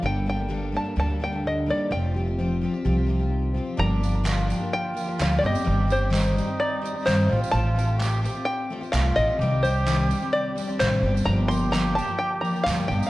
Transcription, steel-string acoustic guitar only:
\new Staff \with { instrumentName = "Steel-string acoustic guitar" } { \clef bass \time 4/4 \key g \minor \tempo 4 = 128 << { r8 d'4 bes8 d'2 | r8 g'4 f'8 g'2~ | g'1 | r1 |
r1 | r1 | r1 | } \\ { g,4 g4. d8 d8 ees8 | f4 c'4. c8 ees8 f8 | r1 | r1 |
r1 | r1 | r1 | } >> }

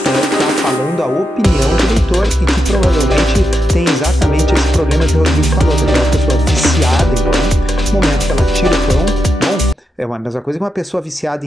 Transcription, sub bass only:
\new Staff \with { instrumentName = "Sub bass" } { \clef bass \time 4/4 \key c \major \tempo 4 = 173 r1 | a,,8. a,,4.~ a,,16 c,4 a,,8~ | a,,8. a,,4.~ a,,16 r4 c,8 | c,8. c,4.~ c,16 ees,4 c,8~ |
c,8. c,4.~ c,16 r8 ees,4 | e,,8. e,,4.~ e,,16 g,,4 e,,8~ | e,,8. e,,4.~ e,,16 r4 b,,8 | }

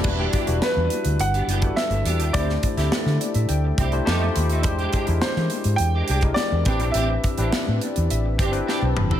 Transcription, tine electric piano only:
\new Staff \with { instrumentName = "Tine electric piano" } { \time 4/4 \key e \minor \tempo 4 = 104 << { r1 | r4. d''16 e''16 g''4 a''8 b''8 | r1 | r4. d''8 e''8 g''8 a''8 b''8 | } \\ { <g d' e' fis' b'>8. <g d' e' fis' b'>2 <g d' e' fis' a'>4~ <g d' e' fis' a'>16 | <a d' e' g' c''>8. <a d' e' g' a'>2 <a d' e' g' c''>16 <a ees' f' g' c''>4 | <gis d' e' g' bis'>8. <gis d' e' g' ais'>2 <gis d' e' g' ais'>8. <c' d' e' g' b'>8~ | <c' d' e' g' b'>8. <c' d' e' g' b'>2 <c' d' e' g' b'>4~ <c' d' e' g' b'>16 | } >> }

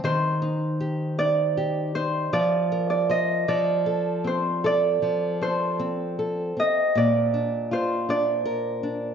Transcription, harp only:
\new Staff \with { instrumentName = "Harp" } { \time 6/8 \key f \mixolydian \tempo 4. = 52 c''4. d''4 c''8 | d''8. d''16 ees''8 d''4 c''8 | d''4 c''4. ees''8 | d''4 c''8 d''4 r8 | }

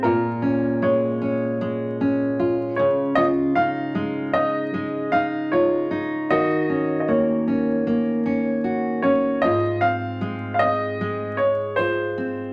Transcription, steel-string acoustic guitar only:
\new Staff \with { instrumentName = "Steel-string acoustic guitar" } { \time 4/4 \key des \major \tempo 4 = 76 <bes, f'>8 des'8 aes8 des'8 aes8 des'8 f'8 des8 | <des f'>8 ees'8 aes8 ees'8 aes8 ees'8 f'8 ees'8 | <ees ges'>8 des'8 bes8 des'8 bes8 des'8 ges'8 des'8 | <aes, f'>8 c'8 aes8 c'8 aes4 f'8 c'8 | }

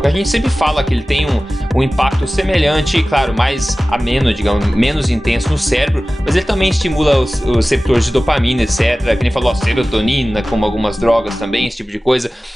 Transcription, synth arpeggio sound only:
\new Staff \with { instrumentName = "Synth arpeggio sound" } { \clef bass \time 4/4 \key g \phrygian \tempo 4 = 144 aes16 g16 d'16 aes16 g16 d'16 aes16 g16 d'16 aes16 g16 d'16 aes16 g16 d'16 aes16 | g16 d'16 aes16 g16 d'16 aes16 g16 d'16 aes16 g16 g'16 f16 aes'16 aes16 g'16 g16 | g16 d'16 aes16 g16 d'16 aes16 g16 d'16 aes16 g16 d'16 aes16 g16 d'16 aes16 g16 | d'16 aes16 g16 d'16 aes16 g16 d'16 aes16 g16 d'16 aes16 g16 d'16 aes16 g16 d'16 |
aes16 g16 d'16 aes16 g16 d'16 aes16 g16 d'16 aes16 g16 d'16 aes16 g16 d'16 aes16 | g16 d'16 aes16 g16 d'16 aes16 g16 d'16 aes16 g16 f16 g16 g16 d'16 f16 aes16 | g16 d'16 aes16 g16 d'16 aes16 g16 d'16 aes16 g16 d'16 aes16 g16 d'16 aes16 g16 | }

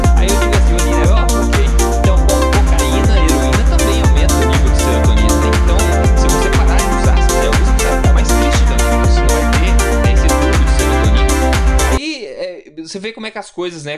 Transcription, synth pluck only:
\new Staff \with { instrumentName = "Synth pluck" } { \time 4/4 \key bes \lydian \tempo 4 = 120 f'16 bes16 bes16 f'16 bes16 bes16 f'16 bes16 bes16 f'16 bes16 bes16 f'16 bes16 g'16 bes16 | c''16 c'16 c'16 c''16 c'16 c'16 c''16 c'16 c'16 c''16 c'16 c'16 c''16 c'16 d''16 c'16 | a'16 d'16 d'16 a'16 d'16 d'16 a'16 d'16 d'16 c''16 d'16 d'16 d''16 d'16 e''16 d'16 | g'16 c'16 c'16 g'16 c'16 c'16 g'16 c'16 c'16 g'16 c'16 c'16 g'16 c'16 a'16 c'16 |
f'16 bes16 bes16 f'16 bes16 bes16 f'16 bes16 bes16 f'16 bes16 bes16 f'16 bes16 g'16 bes16 | g'16 c'16 c'16 g'16 c'16 c'16 g'16 c'16 c'16 g'16 c'16 c'16 g'16 c'16 a'16 c'16 | }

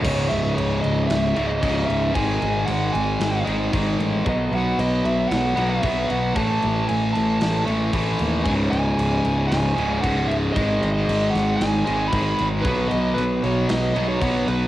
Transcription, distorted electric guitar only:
\new Staff \with { instrumentName = "Distorted electric guitar" } { \clef bass \time 4/4 \key cis \minor \tempo 4 = 114 <cis, gis, cis>2~ <cis, gis, cis>8 <cis, gis, cis>8 <cis, gis, cis>4 | <gis, dis gis>2~ <gis, dis gis>8 <gis, dis gis>8 <gis, dis gis>4 | <b, fis b>2~ <b, fis b>8 <b, fis b>8 <b, fis b>4 | <a, e a>2~ <a, e a>8 <a, e a>8 <a, e a>4 |
<cis, gis, cis>2~ <cis, gis, cis>8 <cis, gis, cis>8 <cis, gis, cis>4 | <gis, dis gis>2~ <gis, dis gis>8 <gis, dis gis>8 <gis, dis gis>4 | <b, fis b>2~ <b, fis b>8 <b, fis b>8 <b, fis b>4 | }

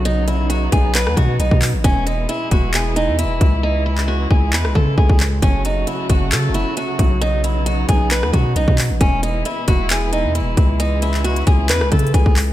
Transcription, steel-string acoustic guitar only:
\new Staff \with { instrumentName = "Steel-string acoustic guitar" } { \time 4/4 \key e \major \tempo 4 = 134 dis'8 e'8 fis'8 gis'8 b'8 fis'8 dis'8 r8 | cis'8 dis'8 e'8 fis'8 gis'8 dis'8 e'4 | dis'8 e'8 fis'8 gis'8 b'8 a'8 gis'8 r8 | cis'8 dis'8 e'8 fis'8 a'8 e'8 fis'4 |
dis'8 e'8 fis'8 gis'8 b'8 fis'8 dis'8 r8 | cis'8 dis'8 e'8 fis'8 gis'8 dis'8 e'4 | dis'8 e'8 fis'8 gis'8 b'8 a'8 gis'8 r8 | }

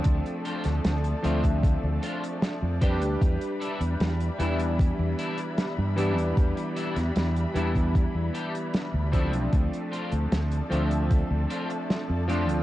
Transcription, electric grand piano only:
\new Staff \with { instrumentName = "Electric grand piano" } { \time 4/4 \key d \dorian \tempo 4 = 76 <f a c' d'>4. <f a c' d' e''>2 <g d' g' b'>8~ | <g d' g' b'>4. <e g b d' e'>2 <e g b d' g'>8~ | <e g b d' g'>4. <e g b d' e'>2 <f a c' d'>8~ | <f a c' d'>4. <f a c' d' e''>2 <f a c' d' f'>8 | }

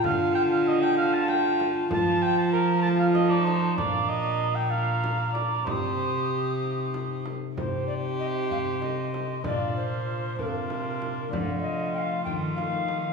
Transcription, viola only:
\new Staff \with { instrumentName = "Viola" } { \time 6/8 \key c \dorian \tempo 4. = 64 f'4. f'4. | f'4. f'8. ees'8. | d'4. d'4. | g'2~ g'8. r16 |
g'2. | d'4. d'4. | a2. | }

